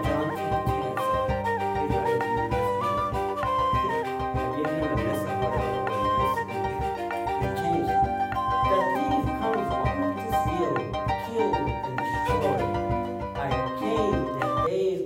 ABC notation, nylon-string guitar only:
X:1
M:2/4
L:1/8
Q:1/4=98
K:Cdor
V:1 name="Nylon-string guitar"
G,,2 [EGc]2 | G,,2 [DGB]2 | G,,2 [FGd]2 | C,2 [EGc]2 |
G,,2 [EGc]2 | G,,2 [DGB]2 | G,,2 [=B,FG]2 | C, G E G |
G,, G E G | G,, D B, D | G,, D =B, D | C, E C E |]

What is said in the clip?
John 10 10. So, Pedro, I didn't give you this either. I gave him a list of what I was going to miss, and it changed. The thief comes only to steal, kill, and destroy. I came that they